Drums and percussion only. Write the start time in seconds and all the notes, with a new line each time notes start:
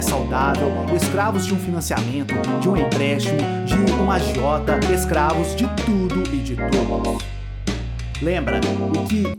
0.07 snare, hi-hat pedal, ride
0.54 ride
1.02 snare, hi-hat pedal, ride
1.49 ride
1.97 snare, hi-hat pedal, ride
2.29 ride
2.44 ride
2.76 kick
2.91 snare, hi-hat pedal, ride
3.23 ride
3.39 ride
3.71 kick
3.87 snare, hi-hat pedal, ride
4.19 ride
4.34 ride
4.82 snare, hi-hat pedal, ride
5.14 ride
5.30 ride
5.77 snare, hi-hat pedal, ride
6.10 ride
6.25 ride
6.72 snare, hi-hat pedal, ride
7.04 ride
7.20 ride
7.67 snare, hi-hat pedal, ride
7.99 ride
8.15 ride
8.62 snare, hi-hat pedal, ride
8.94 ride
9.09 ride